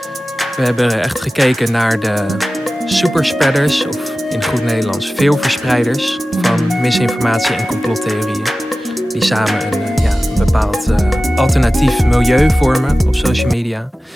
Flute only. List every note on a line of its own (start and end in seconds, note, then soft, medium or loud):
0.00 1.37 C#5 loud
1.91 2.43 C#5 medium
2.41 2.68 D#5 medium
2.67 2.91 F5 loud
2.92 3.19 F5 loud
3.17 3.69 D#5 loud
3.68 3.92 C#5 medium
3.93 5.40 D#5 loud
5.94 6.41 C#5 loud
6.45 6.51 D#5 medium
6.70 7.30 F#5 loud
7.34 7.73 F#5 loud
7.71 9.22 C#5 medium
9.47 9.71 F#5 loud
9.72 10.44 F5 loud
10.74 10.80 G#5 loud
10.92 11.00 G#5 medium
10.99 11.50 F#5 loud
11.49 11.76 F5 loud
11.74 12.01 G#5 loud
12.00 13.01 F#5 loud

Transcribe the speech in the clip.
We hebben echt gekeken naar de superspreaders, of in goed Nederlands veelverspreiders van mm. misinformatie en complottheorieën. Die samen een, uh, ja, een bepaald uh, alternatief milieu vormen op social media.